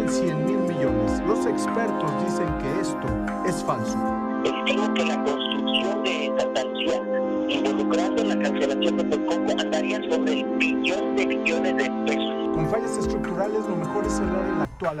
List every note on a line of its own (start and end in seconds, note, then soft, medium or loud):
0.00 3.28 C4 medium
0.00 3.28 C5 medium
0.06 3.29 G#3 medium
0.06 3.29 D#4 medium
0.06 3.29 F4 medium
3.32 6.55 A3 medium
3.32 13.08 C4 medium
3.32 6.55 E4 medium
3.32 6.55 G4 medium
3.32 13.08 C5 medium
6.58 9.82 G#3 medium
6.58 9.82 D#4 medium
6.58 9.82 F4 medium
9.85 13.08 A3 medium
9.85 13.08 E4 medium
9.85 13.08 G4 medium
13.11 14.65 G#3 medium
13.11 14.65 C4 medium
13.11 14.65 D#4 medium
13.11 14.65 F4 medium
13.11 14.65 C5 medium